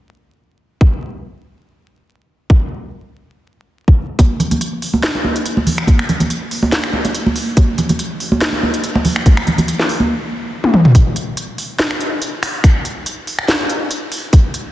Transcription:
0.81 kick loud
2.50 kick loud
3.88 kick medium
4.19 kick loud
4.19 closed hi-hat medium
4.19 high conga medium
4.40 closed hi-hat medium
4.40 muted conga soft
4.40 low conga medium
4.51 closed hi-hat medium
4.51 high conga medium
4.51 low conga medium
4.61 closed hi-hat medium
4.82 open hi-hat medium
4.94 high conga medium
5.03 snare loud
5.03 closed hi-hat medium
5.15 muted conga medium
5.24 high conga medium
5.36 closed hi-hat medium
5.46 closed hi-hat medium
5.57 high conga medium
5.67 open hi-hat medium
5.67 low conga medium
5.78 finger snap medium
5.87 kick loud
5.87 closed hi-hat medium
5.87 high conga loud
5.99 finger snap soft
6.09 closed hi-hat medium
6.09 low conga medium
6.20 closed hi-hat medium
6.20 high conga medium
6.20 low conga medium
6.30 closed hi-hat medium
6.51 open hi-hat medium
6.63 high conga loud
6.72 snare loud
6.72 closed hi-hat medium
6.84 finger snap soft
6.93 high conga medium
7.05 closed hi-hat medium
7.05 muted conga medium
7.15 closed hi-hat medium
7.26 high conga medium
7.36 open hi-hat medium
7.57 kick loud
7.57 closed hi-hat medium
7.57 high conga loud
7.78 closed hi-hat medium
7.78 muted conga soft
7.78 low conga medium
7.89 closed hi-hat medium
7.89 high conga medium
7.89 low conga medium
7.99 closed hi-hat medium
8.20 open hi-hat medium
8.32 high conga medium
8.41 snare loud
8.41 closed hi-hat medium
8.52 muted conga medium
8.63 high conga medium
8.74 closed hi-hat medium
8.84 closed hi-hat medium
8.95 high conga loud
9.05 open hi-hat medium
9.05 low conga medium
9.16 finger snap medium
9.26 kick loud
9.26 closed hi-hat medium
9.26 high conga medium
9.37 finger snap medium
9.47 closed hi-hat medium
9.47 muted conga soft
9.47 low conga medium
9.58 closed hi-hat medium
9.58 high conga medium
9.58 low conga medium
9.68 closed hi-hat medium
9.79 snare soft
9.89 open hi-hat medium
10.00 high conga medium
10.64 high tom medium
10.74 mid tom medium
10.85 mid tom medium
10.95 kick loud
10.95 closed hi-hat medium
11.16 closed hi-hat medium
11.37 closed hi-hat medium
11.58 open hi-hat medium
11.79 snare loud
11.79 closed hi-hat medium
11.91 finger snap soft
12.01 closed hi-hat medium
12.22 closed hi-hat medium
12.43 finger snap medium
12.43 open hi-hat loud
12.64 finger snap medium
12.64 kick loud
12.64 closed hi-hat medium
12.85 closed hi-hat medium
13.06 closed hi-hat medium
13.27 open hi-hat medium
13.39 finger snap medium
13.48 snare loud
13.48 closed hi-hat medium
13.70 closed hi-hat medium
13.91 closed hi-hat medium
14.12 open hi-hat loud
14.33 kick loud
14.33 closed hi-hat medium
14.54 closed hi-hat medium

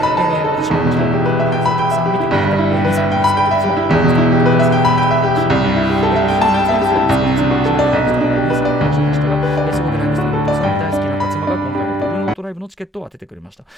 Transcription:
0.00 0.67 F#1 medium
0.00 0.67 F#2 medium
0.00 0.74 F#3 medium
0.00 0.58 D#4 medium
0.00 0.44 A4 medium
0.00 0.73 B4 medium
0.00 0.30 D#5 medium
0.00 0.12 A5 medium
0.00 0.25 B5 loud
0.17 0.39 A5 medium
0.30 0.52 D#5 medium
0.44 0.66 A4 medium
0.58 0.72 D#4 medium
0.70 2.28 E1 medium
0.70 2.29 E2 medium
0.85 1.07 B2 medium
0.98 1.20 E4 medium
1.13 1.34 G4 medium
1.26 1.47 B4 medium
1.39 1.61 E5 medium
1.52 1.74 G5 medium
1.65 1.87 B5 loud
1.79 2.01 G5 medium
1.91 2.13 E5 medium
2.06 2.27 G4 medium
2.20 2.33 E4 medium
2.31 3.86 G1 loud
2.31 3.87 G2 loud
2.45 2.67 G3 medium
2.58 2.80 E4 medium
2.72 2.93 G4 medium
2.85 3.06 B4 medium
2.97 3.19 E5 medium
3.12 3.33 G5 medium
3.24 3.46 B5 loud
3.37 3.59 G5 medium
3.51 3.72 E5 medium
3.64 3.85 G4 medium
3.77 3.91 E4 medium
3.89 5.45 E1 loud
3.89 5.46 E2 loud
4.04 4.26 B2 medium
4.18 4.39 E4 medium
4.32 4.53 G4 medium
4.46 4.66 B4 medium
4.59 4.80 E5 medium
4.72 4.93 G5 loud
4.85 5.06 B5 loud
4.98 5.19 G5 loud
5.11 5.32 E5 medium
5.24 5.45 G4 medium
5.37 5.50 E4 medium
5.50 7.05 C2 loud
5.63 5.84 G2 medium
5.76 5.97 E4 medium
5.89 6.10 G4 medium
6.03 6.24 A4 medium
6.16 6.37 E5 medium
6.28 6.50 G5 loud
6.42 6.63 A5 loud
6.54 6.76 G5 medium
6.68 6.90 E5 medium
6.82 7.03 G4 medium
6.96 7.09 E4 medium
7.09 7.91 C2 loud
7.23 7.45 C3 medium
7.37 7.59 D4 medium
7.51 7.73 F#4 medium
7.65 7.88 A4 medium
7.79 7.93 D5 loud
7.93 8.79 B1 loud
8.06 8.30 B2 medium
8.21 8.44 D4 medium
8.36 8.60 G4 medium
8.50 8.75 B4 medium
8.65 8.81 D5 medium
8.81 9.70 D2 medium
8.97 9.21 D3 medium
9.12 9.37 D4 medium
9.27 9.51 G4 medium
9.43 9.67 B4 medium
9.57 9.73 D5 medium
9.72 10.60 D2 medium
9.88 10.12 A2 medium
10.03 10.27 D4 medium
10.18 10.42 F#4 medium
10.33 10.57 A4 medium
10.48 10.62 D5 medium
10.63 12.25 G2 medium
10.63 11.08 G5 medium
10.92 11.14 D4 medium
10.92 11.37 D5 medium
11.20 11.64 B5 medium
11.47 11.69 D4 medium
11.47 11.91 D5 medium
11.75 11.96 D4 medium
11.75 12.18 G4 medium
12.02 12.23 D4 medium
12.02 12.28 D5 medium
12.28 12.34 A2 medium
12.28 12.34 F#5 medium

